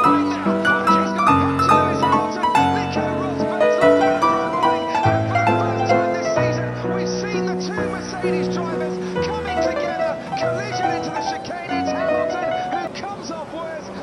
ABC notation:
X:1
M:3/4
L:1/16
Q:1/4=141
K:Em
V:1 name="Grand piano"
[be']6 [d'f']2 [be']3 d' | [a^d']3 e' [ad']3 b [a^c']3 b | [fa]8- [fa]2 [B^d]2 | [Be]2 [eg]2 [bd']3 c' [gb]3 a |
[eg]3 =f [fa]3 g [cf]3 e | [B^d]12- | [B^d]8- [Bd]2 z2 | B3 f e c d f e3 g |
e3 f g3 a g4 | f2 ^d e d e f e f2 g e |]
V:2 name="Grand piano"
[G,,,G,,]4 [G,B,E]4 [G,B,E]4 | [F,,,F,,]4 [A,^D]4 [A,D]4 | [F,,,F,,]4 [A,^D]4 [A,D]4 | [G,,,G,,]4 [B,E]4 [B,E]4 |
[A,,,A,,]4 [A,C=F]4 [A,CF]4 | [B,,,B,,]4 [F,B,F]4 [F,B,F]4 | [B,,,B,,]4 [F,B,F]4 [F,B,F]4 | E,,4 [B,E]8 |
B,,4 [B,E]8 | F,,4 [B,^D]8 |]